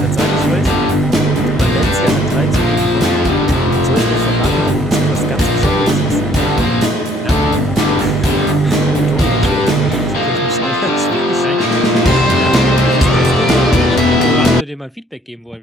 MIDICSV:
0, 0, Header, 1, 5, 480
1, 0, Start_track
1, 0, Tempo, 475436
1, 653, Time_signature, 4, 2, 24, 8
1, 14751, End_track
2, 0, Start_track
2, 0, Title_t, "Lead electric guitar"
2, 0, Program_c, 0, 29
2, 12186, Note_on_c, 0, 72, 94
2, 13153, Note_off_c, 0, 72, 0
2, 13157, Note_on_c, 0, 74, 98
2, 14066, Note_off_c, 0, 74, 0
2, 14109, Note_on_c, 0, 76, 120
2, 14339, Note_off_c, 0, 76, 0
2, 14351, Note_on_c, 0, 76, 94
2, 14751, Note_off_c, 0, 76, 0
2, 14751, End_track
3, 0, Start_track
3, 0, Title_t, "Overdriven electric guitar"
3, 0, Program_c, 1, 29
3, 0, Note_on_c, 1, 43, 67
3, 0, Note_on_c, 1, 50, 76
3, 130, Note_off_c, 1, 43, 0
3, 133, Note_off_c, 1, 50, 0
3, 187, Note_on_c, 1, 43, 91
3, 192, Note_on_c, 1, 50, 102
3, 198, Note_on_c, 1, 55, 101
3, 413, Note_off_c, 1, 43, 0
3, 415, Note_off_c, 1, 50, 0
3, 418, Note_off_c, 1, 55, 0
3, 424, Note_on_c, 1, 43, 66
3, 426, Note_on_c, 1, 50, 60
3, 610, Note_off_c, 1, 43, 0
3, 612, Note_off_c, 1, 50, 0
3, 660, Note_on_c, 1, 43, 80
3, 665, Note_on_c, 1, 50, 103
3, 669, Note_on_c, 1, 55, 93
3, 889, Note_off_c, 1, 43, 0
3, 892, Note_off_c, 1, 50, 0
3, 893, Note_off_c, 1, 55, 0
3, 911, Note_on_c, 1, 43, 57
3, 917, Note_on_c, 1, 50, 78
3, 1094, Note_off_c, 1, 43, 0
3, 1097, Note_off_c, 1, 50, 0
3, 1139, Note_on_c, 1, 43, 59
3, 1144, Note_on_c, 1, 50, 72
3, 1328, Note_off_c, 1, 43, 0
3, 1330, Note_off_c, 1, 50, 0
3, 1385, Note_on_c, 1, 43, 61
3, 1387, Note_on_c, 1, 50, 65
3, 1571, Note_off_c, 1, 43, 0
3, 1572, Note_off_c, 1, 50, 0
3, 1614, Note_on_c, 1, 46, 85
3, 1619, Note_on_c, 1, 53, 98
3, 1623, Note_on_c, 1, 58, 115
3, 1843, Note_off_c, 1, 53, 0
3, 1846, Note_off_c, 1, 46, 0
3, 1847, Note_off_c, 1, 58, 0
3, 1847, Note_on_c, 1, 55, 92
3, 1851, Note_on_c, 1, 62, 98
3, 1856, Note_on_c, 1, 67, 108
3, 2082, Note_off_c, 1, 55, 0
3, 2084, Note_off_c, 1, 62, 0
3, 2087, Note_off_c, 1, 67, 0
3, 2091, Note_on_c, 1, 43, 63
3, 2099, Note_on_c, 1, 50, 66
3, 2284, Note_off_c, 1, 43, 0
3, 2287, Note_off_c, 1, 50, 0
3, 2329, Note_on_c, 1, 43, 64
3, 2338, Note_on_c, 1, 50, 62
3, 2522, Note_off_c, 1, 43, 0
3, 2527, Note_off_c, 1, 50, 0
3, 2562, Note_on_c, 1, 46, 91
3, 2567, Note_on_c, 1, 53, 97
3, 2572, Note_on_c, 1, 58, 110
3, 3040, Note_off_c, 1, 46, 0
3, 3042, Note_off_c, 1, 53, 0
3, 3045, Note_off_c, 1, 58, 0
3, 3057, Note_on_c, 1, 53, 85
3, 3059, Note_on_c, 1, 60, 100
3, 3066, Note_on_c, 1, 65, 98
3, 3287, Note_off_c, 1, 53, 0
3, 3288, Note_off_c, 1, 60, 0
3, 3291, Note_off_c, 1, 65, 0
3, 3297, Note_on_c, 1, 43, 96
3, 3300, Note_on_c, 1, 50, 82
3, 3306, Note_on_c, 1, 55, 95
3, 3527, Note_off_c, 1, 43, 0
3, 3528, Note_off_c, 1, 50, 0
3, 3531, Note_off_c, 1, 55, 0
3, 3548, Note_on_c, 1, 41, 95
3, 3553, Note_on_c, 1, 48, 80
3, 3553, Note_on_c, 1, 53, 108
3, 4004, Note_off_c, 1, 53, 0
3, 4006, Note_off_c, 1, 48, 0
3, 4011, Note_on_c, 1, 46, 92
3, 4012, Note_off_c, 1, 41, 0
3, 4016, Note_on_c, 1, 53, 86
3, 4021, Note_on_c, 1, 58, 94
3, 4475, Note_on_c, 1, 43, 93
3, 4479, Note_off_c, 1, 46, 0
3, 4483, Note_on_c, 1, 50, 96
3, 4486, Note_off_c, 1, 53, 0
3, 4489, Note_off_c, 1, 58, 0
3, 4491, Note_on_c, 1, 55, 94
3, 4716, Note_off_c, 1, 43, 0
3, 4716, Note_off_c, 1, 50, 0
3, 4724, Note_off_c, 1, 55, 0
3, 4727, Note_on_c, 1, 43, 62
3, 4728, Note_on_c, 1, 50, 65
3, 4921, Note_off_c, 1, 43, 0
3, 4921, Note_off_c, 1, 50, 0
3, 4972, Note_on_c, 1, 43, 69
3, 4973, Note_on_c, 1, 50, 74
3, 5163, Note_off_c, 1, 43, 0
3, 5164, Note_off_c, 1, 50, 0
3, 5211, Note_on_c, 1, 43, 57
3, 5213, Note_on_c, 1, 50, 62
3, 5402, Note_off_c, 1, 43, 0
3, 5404, Note_off_c, 1, 50, 0
3, 5442, Note_on_c, 1, 46, 87
3, 5448, Note_on_c, 1, 53, 94
3, 5453, Note_on_c, 1, 58, 94
3, 5679, Note_off_c, 1, 46, 0
3, 5679, Note_off_c, 1, 53, 0
3, 5683, Note_off_c, 1, 58, 0
3, 5683, Note_on_c, 1, 55, 92
3, 5687, Note_on_c, 1, 62, 93
3, 5690, Note_on_c, 1, 67, 111
3, 5919, Note_off_c, 1, 55, 0
3, 5921, Note_off_c, 1, 62, 0
3, 5923, Note_off_c, 1, 67, 0
3, 5925, Note_on_c, 1, 43, 60
3, 5932, Note_on_c, 1, 50, 61
3, 6119, Note_off_c, 1, 43, 0
3, 6123, Note_off_c, 1, 50, 0
3, 6170, Note_on_c, 1, 43, 55
3, 6170, Note_on_c, 1, 50, 64
3, 6361, Note_off_c, 1, 50, 0
3, 6362, Note_off_c, 1, 43, 0
3, 6414, Note_on_c, 1, 43, 95
3, 6418, Note_on_c, 1, 50, 105
3, 6425, Note_on_c, 1, 55, 104
3, 6644, Note_off_c, 1, 43, 0
3, 6646, Note_off_c, 1, 50, 0
3, 6650, Note_off_c, 1, 55, 0
3, 6656, Note_on_c, 1, 46, 79
3, 6659, Note_on_c, 1, 53, 87
3, 6666, Note_on_c, 1, 58, 99
3, 6885, Note_off_c, 1, 46, 0
3, 6887, Note_off_c, 1, 53, 0
3, 6890, Note_off_c, 1, 58, 0
3, 7359, Note_on_c, 1, 50, 87
3, 7363, Note_on_c, 1, 57, 99
3, 7368, Note_on_c, 1, 62, 97
3, 7597, Note_off_c, 1, 50, 0
3, 7599, Note_off_c, 1, 57, 0
3, 7601, Note_off_c, 1, 62, 0
3, 7611, Note_on_c, 1, 50, 77
3, 7612, Note_on_c, 1, 43, 68
3, 7802, Note_off_c, 1, 50, 0
3, 7803, Note_off_c, 1, 43, 0
3, 7844, Note_on_c, 1, 43, 89
3, 7845, Note_on_c, 1, 50, 79
3, 7852, Note_on_c, 1, 55, 97
3, 8069, Note_off_c, 1, 43, 0
3, 8075, Note_off_c, 1, 50, 0
3, 8081, Note_on_c, 1, 43, 55
3, 8083, Note_off_c, 1, 55, 0
3, 8087, Note_on_c, 1, 50, 65
3, 8277, Note_off_c, 1, 43, 0
3, 8280, Note_off_c, 1, 50, 0
3, 8322, Note_on_c, 1, 43, 80
3, 8331, Note_on_c, 1, 50, 92
3, 8333, Note_on_c, 1, 55, 111
3, 8556, Note_off_c, 1, 43, 0
3, 8563, Note_off_c, 1, 50, 0
3, 8564, Note_off_c, 1, 55, 0
3, 8568, Note_on_c, 1, 43, 60
3, 8579, Note_on_c, 1, 50, 62
3, 8761, Note_off_c, 1, 43, 0
3, 8766, Note_off_c, 1, 50, 0
3, 8811, Note_on_c, 1, 43, 65
3, 8812, Note_on_c, 1, 50, 69
3, 9002, Note_off_c, 1, 43, 0
3, 9003, Note_off_c, 1, 50, 0
3, 9045, Note_on_c, 1, 43, 57
3, 9049, Note_on_c, 1, 50, 70
3, 9239, Note_off_c, 1, 43, 0
3, 9241, Note_off_c, 1, 50, 0
3, 9272, Note_on_c, 1, 46, 97
3, 9276, Note_on_c, 1, 53, 91
3, 9283, Note_on_c, 1, 58, 88
3, 9511, Note_off_c, 1, 53, 0
3, 9514, Note_off_c, 1, 46, 0
3, 9515, Note_on_c, 1, 55, 92
3, 9518, Note_off_c, 1, 58, 0
3, 9522, Note_on_c, 1, 62, 98
3, 9526, Note_on_c, 1, 67, 102
3, 9756, Note_off_c, 1, 55, 0
3, 9759, Note_off_c, 1, 62, 0
3, 9761, Note_off_c, 1, 67, 0
3, 9765, Note_on_c, 1, 43, 60
3, 9768, Note_on_c, 1, 50, 68
3, 9959, Note_off_c, 1, 43, 0
3, 9961, Note_off_c, 1, 50, 0
3, 10013, Note_on_c, 1, 43, 65
3, 10014, Note_on_c, 1, 50, 66
3, 10204, Note_off_c, 1, 43, 0
3, 10205, Note_off_c, 1, 50, 0
3, 10247, Note_on_c, 1, 53, 107
3, 10249, Note_on_c, 1, 46, 96
3, 10256, Note_on_c, 1, 58, 103
3, 10710, Note_off_c, 1, 53, 0
3, 10719, Note_off_c, 1, 46, 0
3, 10723, Note_on_c, 1, 53, 93
3, 10725, Note_on_c, 1, 60, 89
3, 10727, Note_off_c, 1, 58, 0
3, 10731, Note_on_c, 1, 65, 99
3, 10960, Note_off_c, 1, 53, 0
3, 10961, Note_off_c, 1, 60, 0
3, 10962, Note_on_c, 1, 43, 87
3, 10964, Note_off_c, 1, 65, 0
3, 10966, Note_on_c, 1, 50, 96
3, 10973, Note_on_c, 1, 55, 97
3, 11200, Note_off_c, 1, 43, 0
3, 11202, Note_off_c, 1, 50, 0
3, 11205, Note_off_c, 1, 55, 0
3, 11211, Note_on_c, 1, 41, 92
3, 11217, Note_on_c, 1, 48, 102
3, 11222, Note_on_c, 1, 53, 93
3, 11682, Note_off_c, 1, 53, 0
3, 11685, Note_off_c, 1, 41, 0
3, 11688, Note_off_c, 1, 48, 0
3, 11694, Note_on_c, 1, 53, 84
3, 11696, Note_on_c, 1, 46, 95
3, 11704, Note_on_c, 1, 58, 83
3, 12161, Note_off_c, 1, 46, 0
3, 12165, Note_on_c, 1, 48, 84
3, 12166, Note_off_c, 1, 53, 0
3, 12171, Note_off_c, 1, 58, 0
3, 12173, Note_on_c, 1, 55, 101
3, 12180, Note_on_c, 1, 60, 106
3, 12637, Note_off_c, 1, 48, 0
3, 12642, Note_off_c, 1, 55, 0
3, 12643, Note_off_c, 1, 60, 0
3, 12649, Note_on_c, 1, 48, 82
3, 12654, Note_on_c, 1, 55, 92
3, 12655, Note_on_c, 1, 60, 107
3, 12877, Note_off_c, 1, 48, 0
3, 12881, Note_off_c, 1, 55, 0
3, 12884, Note_off_c, 1, 60, 0
3, 12890, Note_on_c, 1, 48, 85
3, 12893, Note_on_c, 1, 55, 84
3, 12896, Note_on_c, 1, 60, 97
3, 13117, Note_off_c, 1, 48, 0
3, 13119, Note_off_c, 1, 55, 0
3, 13120, Note_off_c, 1, 60, 0
3, 13143, Note_on_c, 1, 41, 90
3, 13144, Note_on_c, 1, 48, 105
3, 13150, Note_on_c, 1, 53, 105
3, 13607, Note_off_c, 1, 41, 0
3, 13612, Note_off_c, 1, 48, 0
3, 13615, Note_off_c, 1, 53, 0
3, 13619, Note_on_c, 1, 41, 80
3, 13624, Note_on_c, 1, 48, 88
3, 13627, Note_on_c, 1, 53, 86
3, 13843, Note_off_c, 1, 41, 0
3, 13845, Note_off_c, 1, 48, 0
3, 13846, Note_off_c, 1, 53, 0
3, 13860, Note_on_c, 1, 40, 90
3, 13863, Note_on_c, 1, 47, 97
3, 13872, Note_on_c, 1, 52, 104
3, 14103, Note_off_c, 1, 40, 0
3, 14106, Note_off_c, 1, 47, 0
3, 14110, Note_off_c, 1, 52, 0
3, 14115, Note_on_c, 1, 40, 100
3, 14118, Note_on_c, 1, 47, 100
3, 14122, Note_on_c, 1, 52, 109
3, 14573, Note_off_c, 1, 40, 0
3, 14581, Note_off_c, 1, 47, 0
3, 14584, Note_off_c, 1, 52, 0
3, 14585, Note_on_c, 1, 40, 90
3, 14593, Note_on_c, 1, 47, 83
3, 14596, Note_on_c, 1, 52, 90
3, 14751, Note_off_c, 1, 40, 0
3, 14751, Note_off_c, 1, 47, 0
3, 14751, Note_off_c, 1, 52, 0
3, 14751, End_track
4, 0, Start_track
4, 0, Title_t, "Fingered electric bass"
4, 0, Program_c, 2, 33
4, 0, Note_on_c, 2, 31, 74
4, 156, Note_off_c, 2, 31, 0
4, 180, Note_on_c, 2, 31, 83
4, 400, Note_off_c, 2, 31, 0
4, 419, Note_on_c, 2, 31, 88
4, 640, Note_off_c, 2, 31, 0
4, 654, Note_on_c, 2, 31, 92
4, 877, Note_off_c, 2, 31, 0
4, 901, Note_on_c, 2, 31, 75
4, 1120, Note_off_c, 2, 31, 0
4, 1144, Note_on_c, 2, 31, 87
4, 1362, Note_off_c, 2, 31, 0
4, 1385, Note_on_c, 2, 31, 83
4, 1603, Note_off_c, 2, 31, 0
4, 1610, Note_on_c, 2, 34, 95
4, 1834, Note_off_c, 2, 34, 0
4, 1846, Note_on_c, 2, 43, 93
4, 2072, Note_off_c, 2, 43, 0
4, 2101, Note_on_c, 2, 31, 82
4, 2320, Note_off_c, 2, 31, 0
4, 2334, Note_on_c, 2, 31, 84
4, 2556, Note_off_c, 2, 31, 0
4, 2565, Note_on_c, 2, 34, 92
4, 3014, Note_off_c, 2, 34, 0
4, 3045, Note_on_c, 2, 41, 93
4, 3271, Note_off_c, 2, 41, 0
4, 3280, Note_on_c, 2, 31, 86
4, 3508, Note_off_c, 2, 31, 0
4, 3524, Note_on_c, 2, 29, 81
4, 3973, Note_off_c, 2, 29, 0
4, 4008, Note_on_c, 2, 34, 89
4, 4455, Note_off_c, 2, 34, 0
4, 4483, Note_on_c, 2, 31, 85
4, 4709, Note_off_c, 2, 31, 0
4, 4715, Note_on_c, 2, 31, 80
4, 4945, Note_off_c, 2, 31, 0
4, 4953, Note_on_c, 2, 31, 84
4, 5184, Note_off_c, 2, 31, 0
4, 5191, Note_on_c, 2, 31, 74
4, 5423, Note_off_c, 2, 31, 0
4, 5439, Note_on_c, 2, 34, 80
4, 5667, Note_off_c, 2, 34, 0
4, 5682, Note_on_c, 2, 43, 89
4, 5909, Note_off_c, 2, 43, 0
4, 5916, Note_on_c, 2, 31, 73
4, 6145, Note_off_c, 2, 31, 0
4, 6155, Note_on_c, 2, 31, 83
4, 6385, Note_off_c, 2, 31, 0
4, 6400, Note_on_c, 2, 31, 86
4, 6627, Note_off_c, 2, 31, 0
4, 6635, Note_on_c, 2, 34, 84
4, 6865, Note_off_c, 2, 34, 0
4, 7361, Note_on_c, 2, 38, 93
4, 7581, Note_off_c, 2, 38, 0
4, 7587, Note_on_c, 2, 31, 89
4, 7820, Note_off_c, 2, 31, 0
4, 7832, Note_on_c, 2, 31, 96
4, 8063, Note_off_c, 2, 31, 0
4, 8076, Note_on_c, 2, 31, 83
4, 8305, Note_off_c, 2, 31, 0
4, 8313, Note_on_c, 2, 31, 95
4, 8544, Note_off_c, 2, 31, 0
4, 8550, Note_on_c, 2, 31, 79
4, 8782, Note_off_c, 2, 31, 0
4, 8793, Note_on_c, 2, 31, 80
4, 9024, Note_off_c, 2, 31, 0
4, 9037, Note_on_c, 2, 31, 73
4, 9266, Note_off_c, 2, 31, 0
4, 9276, Note_on_c, 2, 34, 83
4, 9506, Note_off_c, 2, 34, 0
4, 9518, Note_on_c, 2, 43, 93
4, 9747, Note_off_c, 2, 43, 0
4, 9757, Note_on_c, 2, 31, 74
4, 9987, Note_off_c, 2, 31, 0
4, 10003, Note_on_c, 2, 31, 81
4, 10230, Note_off_c, 2, 31, 0
4, 12171, Note_on_c, 2, 36, 101
4, 12332, Note_off_c, 2, 36, 0
4, 12408, Note_on_c, 2, 41, 87
4, 12570, Note_off_c, 2, 41, 0
4, 12652, Note_on_c, 2, 36, 102
4, 12974, Note_off_c, 2, 36, 0
4, 13132, Note_on_c, 2, 29, 88
4, 13453, Note_off_c, 2, 29, 0
4, 13619, Note_on_c, 2, 36, 90
4, 13778, Note_off_c, 2, 36, 0
4, 13858, Note_on_c, 2, 28, 92
4, 14017, Note_off_c, 2, 28, 0
4, 14097, Note_on_c, 2, 28, 108
4, 14257, Note_off_c, 2, 28, 0
4, 14341, Note_on_c, 2, 33, 83
4, 14499, Note_off_c, 2, 33, 0
4, 14576, Note_on_c, 2, 28, 103
4, 14751, Note_off_c, 2, 28, 0
4, 14751, End_track
5, 0, Start_track
5, 0, Title_t, "Drums"
5, 177, Note_on_c, 9, 42, 83
5, 189, Note_on_c, 9, 38, 108
5, 278, Note_off_c, 9, 42, 0
5, 290, Note_off_c, 9, 38, 0
5, 418, Note_on_c, 9, 42, 67
5, 519, Note_off_c, 9, 42, 0
5, 659, Note_on_c, 9, 36, 96
5, 662, Note_on_c, 9, 42, 82
5, 760, Note_off_c, 9, 36, 0
5, 763, Note_off_c, 9, 42, 0
5, 901, Note_on_c, 9, 42, 63
5, 1002, Note_off_c, 9, 42, 0
5, 1131, Note_on_c, 9, 42, 87
5, 1143, Note_on_c, 9, 38, 126
5, 1232, Note_off_c, 9, 42, 0
5, 1244, Note_off_c, 9, 38, 0
5, 1370, Note_on_c, 9, 42, 61
5, 1471, Note_off_c, 9, 42, 0
5, 1609, Note_on_c, 9, 42, 97
5, 1610, Note_on_c, 9, 36, 116
5, 1710, Note_off_c, 9, 42, 0
5, 1711, Note_off_c, 9, 36, 0
5, 1842, Note_on_c, 9, 42, 73
5, 1848, Note_on_c, 9, 36, 104
5, 1943, Note_off_c, 9, 42, 0
5, 1949, Note_off_c, 9, 36, 0
5, 2087, Note_on_c, 9, 42, 99
5, 2099, Note_on_c, 9, 38, 117
5, 2188, Note_off_c, 9, 42, 0
5, 2200, Note_off_c, 9, 38, 0
5, 2325, Note_on_c, 9, 42, 83
5, 2425, Note_off_c, 9, 42, 0
5, 2564, Note_on_c, 9, 42, 86
5, 2567, Note_on_c, 9, 36, 96
5, 2665, Note_off_c, 9, 42, 0
5, 2668, Note_off_c, 9, 36, 0
5, 2800, Note_on_c, 9, 42, 69
5, 2901, Note_off_c, 9, 42, 0
5, 3036, Note_on_c, 9, 42, 98
5, 3048, Note_on_c, 9, 38, 108
5, 3137, Note_off_c, 9, 42, 0
5, 3149, Note_off_c, 9, 38, 0
5, 3279, Note_on_c, 9, 42, 62
5, 3286, Note_on_c, 9, 36, 101
5, 3380, Note_off_c, 9, 42, 0
5, 3387, Note_off_c, 9, 36, 0
5, 3513, Note_on_c, 9, 42, 91
5, 3524, Note_on_c, 9, 36, 117
5, 3614, Note_off_c, 9, 42, 0
5, 3625, Note_off_c, 9, 36, 0
5, 3760, Note_on_c, 9, 42, 61
5, 3861, Note_off_c, 9, 42, 0
5, 3997, Note_on_c, 9, 42, 85
5, 4009, Note_on_c, 9, 38, 106
5, 4098, Note_off_c, 9, 42, 0
5, 4110, Note_off_c, 9, 38, 0
5, 4240, Note_on_c, 9, 42, 72
5, 4341, Note_off_c, 9, 42, 0
5, 4479, Note_on_c, 9, 42, 88
5, 4484, Note_on_c, 9, 36, 89
5, 4580, Note_off_c, 9, 42, 0
5, 4585, Note_off_c, 9, 36, 0
5, 4721, Note_on_c, 9, 42, 62
5, 4822, Note_off_c, 9, 42, 0
5, 4956, Note_on_c, 9, 42, 92
5, 4968, Note_on_c, 9, 38, 108
5, 5057, Note_off_c, 9, 42, 0
5, 5069, Note_off_c, 9, 38, 0
5, 5199, Note_on_c, 9, 42, 59
5, 5300, Note_off_c, 9, 42, 0
5, 5442, Note_on_c, 9, 42, 103
5, 5445, Note_on_c, 9, 36, 111
5, 5543, Note_off_c, 9, 42, 0
5, 5546, Note_off_c, 9, 36, 0
5, 5682, Note_on_c, 9, 42, 65
5, 5685, Note_on_c, 9, 36, 109
5, 5783, Note_off_c, 9, 42, 0
5, 5786, Note_off_c, 9, 36, 0
5, 5919, Note_on_c, 9, 42, 94
5, 5931, Note_on_c, 9, 38, 105
5, 6020, Note_off_c, 9, 42, 0
5, 6032, Note_off_c, 9, 38, 0
5, 6162, Note_on_c, 9, 42, 71
5, 6263, Note_off_c, 9, 42, 0
5, 6401, Note_on_c, 9, 42, 92
5, 6403, Note_on_c, 9, 36, 100
5, 6502, Note_off_c, 9, 42, 0
5, 6504, Note_off_c, 9, 36, 0
5, 6638, Note_on_c, 9, 42, 67
5, 6641, Note_on_c, 9, 36, 95
5, 6739, Note_off_c, 9, 42, 0
5, 6742, Note_off_c, 9, 36, 0
5, 6877, Note_on_c, 9, 42, 103
5, 6890, Note_on_c, 9, 38, 111
5, 6978, Note_off_c, 9, 42, 0
5, 6991, Note_off_c, 9, 38, 0
5, 7123, Note_on_c, 9, 42, 68
5, 7224, Note_off_c, 9, 42, 0
5, 7361, Note_on_c, 9, 36, 116
5, 7364, Note_on_c, 9, 42, 93
5, 7462, Note_off_c, 9, 36, 0
5, 7465, Note_off_c, 9, 42, 0
5, 7598, Note_on_c, 9, 42, 68
5, 7699, Note_off_c, 9, 42, 0
5, 7833, Note_on_c, 9, 42, 85
5, 7845, Note_on_c, 9, 38, 103
5, 7934, Note_off_c, 9, 42, 0
5, 7946, Note_off_c, 9, 38, 0
5, 8066, Note_on_c, 9, 42, 77
5, 8167, Note_off_c, 9, 42, 0
5, 8314, Note_on_c, 9, 42, 83
5, 8316, Note_on_c, 9, 36, 97
5, 8415, Note_off_c, 9, 42, 0
5, 8417, Note_off_c, 9, 36, 0
5, 8552, Note_on_c, 9, 42, 61
5, 8653, Note_off_c, 9, 42, 0
5, 8790, Note_on_c, 9, 42, 91
5, 8802, Note_on_c, 9, 38, 104
5, 8891, Note_off_c, 9, 42, 0
5, 8903, Note_off_c, 9, 38, 0
5, 9037, Note_on_c, 9, 42, 61
5, 9138, Note_off_c, 9, 42, 0
5, 9279, Note_on_c, 9, 42, 91
5, 9280, Note_on_c, 9, 36, 110
5, 9379, Note_off_c, 9, 42, 0
5, 9381, Note_off_c, 9, 36, 0
5, 9521, Note_on_c, 9, 36, 96
5, 9525, Note_on_c, 9, 42, 69
5, 9622, Note_off_c, 9, 36, 0
5, 9626, Note_off_c, 9, 42, 0
5, 9758, Note_on_c, 9, 42, 91
5, 9770, Note_on_c, 9, 38, 106
5, 9859, Note_off_c, 9, 42, 0
5, 9871, Note_off_c, 9, 38, 0
5, 10012, Note_on_c, 9, 42, 70
5, 10113, Note_off_c, 9, 42, 0
5, 11709, Note_on_c, 9, 38, 63
5, 11810, Note_off_c, 9, 38, 0
5, 11823, Note_on_c, 9, 38, 69
5, 11923, Note_off_c, 9, 38, 0
5, 11949, Note_on_c, 9, 38, 97
5, 12050, Note_off_c, 9, 38, 0
5, 12067, Note_on_c, 9, 38, 84
5, 12168, Note_off_c, 9, 38, 0
5, 12172, Note_on_c, 9, 36, 106
5, 12172, Note_on_c, 9, 49, 106
5, 12273, Note_off_c, 9, 36, 0
5, 12273, Note_off_c, 9, 49, 0
5, 12416, Note_on_c, 9, 51, 72
5, 12517, Note_off_c, 9, 51, 0
5, 12654, Note_on_c, 9, 51, 108
5, 12666, Note_on_c, 9, 38, 125
5, 12755, Note_off_c, 9, 51, 0
5, 12767, Note_off_c, 9, 38, 0
5, 12899, Note_on_c, 9, 51, 69
5, 13000, Note_off_c, 9, 51, 0
5, 13137, Note_on_c, 9, 36, 126
5, 13139, Note_on_c, 9, 51, 105
5, 13238, Note_off_c, 9, 36, 0
5, 13240, Note_off_c, 9, 51, 0
5, 13373, Note_on_c, 9, 51, 72
5, 13474, Note_off_c, 9, 51, 0
5, 13616, Note_on_c, 9, 51, 106
5, 13628, Note_on_c, 9, 38, 120
5, 13717, Note_off_c, 9, 51, 0
5, 13729, Note_off_c, 9, 38, 0
5, 13859, Note_on_c, 9, 36, 110
5, 13865, Note_on_c, 9, 51, 92
5, 13960, Note_off_c, 9, 36, 0
5, 13966, Note_off_c, 9, 51, 0
5, 14107, Note_on_c, 9, 51, 108
5, 14208, Note_off_c, 9, 51, 0
5, 14348, Note_on_c, 9, 51, 81
5, 14449, Note_off_c, 9, 51, 0
5, 14587, Note_on_c, 9, 51, 124
5, 14599, Note_on_c, 9, 38, 127
5, 14688, Note_off_c, 9, 51, 0
5, 14700, Note_off_c, 9, 38, 0
5, 14751, End_track
0, 0, End_of_file